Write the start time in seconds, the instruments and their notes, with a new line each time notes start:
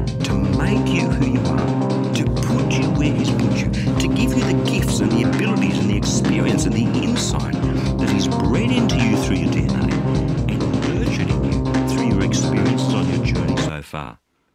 Already playing: reed electric piano A#2 C3 D#3 G3, ambient pad G3 D#4 C5
0.07 closed hi-hat, tambourine, high conga
0.20 snare, tambourine, low conga
0.30 picked electric bass C2, reed electric piano C3, kick, closed hi-hat, tambourine
0.43 snare
0.53 reed electric piano C3, kick, closed hi-hat, tambourine
0.65 reed electric piano C3, snare, tambourine
0.76 reed electric piano C3, snare, closed hi-hat, tambourine
0.89 snare
0.99 reed electric piano A#3, closed hi-hat, tambourine
1.11 kick, tambourine, low conga
1.21 picked electric bass C2, reed electric piano A#2, closed hi-hat, tambourine
1.34 reed electric piano F3, snare
1.44 picked electric bass D#2, reed electric piano C3, closed hi-hat, tambourine
1.57 picked electric bass F2, snare, tambourine, high conga
1.67 reed electric piano C3, snare, closed hi-hat, tambourine
1.81 reed electric piano G3, closed hi-hat
1.90 snare, closed hi-hat, tambourine
2.04 snare, tambourine
2.13 reed electric piano A#2, closed hi-hat, tambourine
2.26 kick
2.36 picked electric bass C2, reed electric piano D#3, closed hi-hat, tambourine
2.49 reed electric piano C3, snare, tambourine, high conga
2.59 reed electric piano D#3, snare, closed hi-hat, tambourine
2.72 reed electric piano C3, snare
2.82 picked electric bass G1, reed electric piano D#3, snare, closed hi-hat, tambourine
2.94 kick, tambourine, low conga
3.04 reed electric piano A#2, snare, closed hi-hat, tambourine
3.18 snare, closed hi-hat, high conga, low conga
3.28 picked electric bass C2, reed electric piano A#2, snare, closed hi-hat, tambourine
3.41 snare, closed hi-hat, tambourine, high conga
3.51 snare, closed hi-hat, tambourine
3.64 kick
3.73 closed hi-hat, tambourine, high conga
3.87 reed electric piano C3, snare, tambourine, low conga
3.96 picked electric bass C2, reed electric piano C3, ambient pad F4, kick, closed hi-hat, tambourine
4.10 snare
4.19 reed electric piano C3, kick, closed hi-hat, tambourine
4.33 reed electric piano C3, snare, tambourine
4.41 reed electric piano C3, snare, clap, closed hi-hat, tambourine
4.56 snare
4.65 reed electric piano A#3, closed hi-hat, tambourine
4.78 kick, tambourine, low conga
4.88 picked electric bass C2, reed electric piano A#2, closed hi-hat, tambourine
5.01 reed electric piano F3, snare
5.11 picked electric bass D#2, reed electric piano C3, closed hi-hat, tambourine
5.24 picked electric bass F2, snare, tambourine, high conga
5.34 reed electric piano C3, snare, clap, closed hi-hat, tambourine
5.47 reed electric piano G3, closed hi-hat
5.56 snare, closed hi-hat, tambourine
5.62 snare, closed hi-hat
5.69 snare, closed hi-hat, tambourine
5.74 snare, closed hi-hat
5.80 reed electric piano A#2, closed hi-hat, tambourine
5.92 kick
6.02 picked electric bass C2, reed electric piano D#3, snare, closed hi-hat, tambourine
6.15 reed electric piano C3, tambourine, high conga
6.25 reed electric piano D#3, snare, clap, closed hi-hat, tambourine
6.38 reed electric piano C3, snare
6.48 picked electric bass G1, reed electric piano D#3, snare, closed hi-hat, tambourine
6.61 kick, tambourine, low conga
6.71 reed electric piano A#2, closed hi-hat, tambourine
6.84 snare, high conga, low conga
6.94 picked electric bass C2, snare, closed hi-hat, tambourine
7.07 snare, tambourine, high conga
7.17 clap, closed hi-hat, tambourine
7.29 picked electric bass G1, kick
7.39 closed hi-hat, tambourine, high conga
7.53 snare, tambourine, low conga
7.63 picked electric bass C2, reed electric piano C3, kick, closed hi-hat, tambourine
7.75 snare
7.86 reed electric piano C3, kick, closed hi-hat, tambourine
7.99 reed electric piano C3, snare, tambourine
8.08 reed electric piano C3, snare, clap, closed hi-hat, tambourine
8.21 snare
8.32 reed electric piano A#3, closed hi-hat, tambourine
8.44 kick, tambourine, low conga
8.54 picked electric bass C2, reed electric piano A#2, closed hi-hat, tambourine
8.67 reed electric piano F3, snare
8.77 picked electric bass D#2, reed electric piano C3, snare, closed hi-hat, tambourine
8.90 picked electric bass F2, kick, tambourine, high conga
9.00 reed electric piano C3, clap, closed hi-hat, tambourine
9.13 reed electric piano G3, snare, closed hi-hat
9.23 kick, tambourine
9.36 closed hi-hat, tambourine
9.46 reed electric piano A#2, snare, closed hi-hat, tambourine
9.59 kick
9.69 picked electric bass C2, reed electric piano D#3, closed hi-hat, tambourine
9.82 reed electric piano C3, kick, tambourine, high conga
9.91 reed electric piano D#3, snare, clap, closed hi-hat, tambourine
10.05 reed electric piano C3, snare
10.15 picked electric bass G1, reed electric piano D#3, kick, closed hi-hat, tambourine
10.28 snare, tambourine, low conga
10.37 reed electric piano A#2, kick, closed hi-hat, tambourine, swell
10.51 snare, high conga, low conga
10.60 picked electric bass C2, snare, closed hi-hat, tambourine
10.74 snare, closed hi-hat, tambourine, high conga
10.83 snare, clap, closed hi-hat, tambourine
10.97 kick
11.06 picked electric bass A#1, snare, closed hi-hat, tambourine, high conga
11.19 picked electric bass G1, snare, tambourine, low conga
11.29 picked electric bass C2, reed electric piano C3, ambient pad C5, kick, closed hi-hat, tambourine
11.42 snare
11.52 reed electric piano C3, kick, closed hi-hat, tambourine, muted conga
11.65 reed electric piano C3, snare, tambourine
11.74 reed electric piano C3, snare, clap, closed hi-hat, tambourine, muted conga
11.88 snare
11.98 reed electric piano A#3, closed hi-hat, tambourine
12.11 kick, tambourine, muted conga, low conga
12.21 picked electric bass C2, reed electric piano A#2, closed hi-hat, tambourine
12.34 reed electric piano F3, snare, muted conga
12.44 picked electric bass D#2, reed electric piano C3, closed hi-hat, tambourine
12.56 picked electric bass F2, snare, tambourine, high conga
12.66 reed electric piano C3, snare, clap, closed hi-hat, tambourine, muted conga
12.80 reed electric piano G3, closed hi-hat
12.89 snare, closed hi-hat, tambourine, muted conga
12.96 snare, closed hi-hat
13.02 snare, closed hi-hat, tambourine
13.07 snare, closed hi-hat
13.12 reed electric piano A#2, closed hi-hat, tambourine
13.25 kick, muted conga
13.35 picked electric bass C2, reed electric piano D#3, snare, closed hi-hat, tambourine
13.48 reed electric piano C3, tambourine, muted conga, high conga
13.58 reed electric piano D#3, snare, clap, closed hi-hat, tambourine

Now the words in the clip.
to make you who you are, to put you where He's put you, to give you the gifts and the abilities and the experience and the insight that He's bred into you through your DNA and nurtured in you through your experiences on your journey so far.